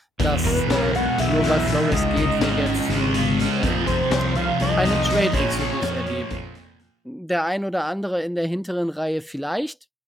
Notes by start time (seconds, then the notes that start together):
0.20 E2 B2 E3, kick, closed hi-hat
0.45 B2 E3 B4, kick, closed hi-hat
0.68 B1 E2 B2 E3, snare, closed hi-hat
0.79 A#4
0.93 E2 B2 E3 F#5, closed hi-hat
1.18 B1 E2 B2 E3 E5, closed hi-hat
1.42 B2 E3, snare, closed hi-hat
1.67 E2 B2 E3, closed hi-hat
1.91 C#2 C#3 G#3 C#4 D#5, kick, closed hi-hat
2.16 G#3 C#4, kick, closed hi-hat
2.40 G#1 C#3 G#3 C#4, snare, closed hi-hat
2.66 C#3 G#3 C#4, closed hi-hat
2.88 G#1 C#3 G#3, snare, closed hi-hat
2.92 C#4
3.14 G#3 C#4, closed hi-hat
3.39 C#3 G#3 C#4, closed hi-hat
3.62 F2 C3 F3, kick, closed hi-hat
3.87 C3 F3 C5, kick, closed hi-hat
4.11 C2 F2 C3 F3, snare, closed hi-hat
4.35 F2 C3 F3 F5, closed hi-hat
4.60 C2 F2 C3 F3 D#5, closed hi-hat
4.85 C3 F3, closed hi-hat
5.09 F2 C3 F3, closed hi-hat
5.33 A#1 A#2 F3 A#3 C#5, kick, closed hi-hat
5.59 F3 A#3, snare, closed hi-hat
5.81 F2 A#2 F3 A#3, snare, closed hi-hat
6.06 A#2 F3 A#3, closed hi-hat
6.30 F2 A#2 F3 A#3, kick, closed hi-hat
6.55 F3 A#3, closed hi-hat
6.80 A#2 F3 A#3, closed hi-hat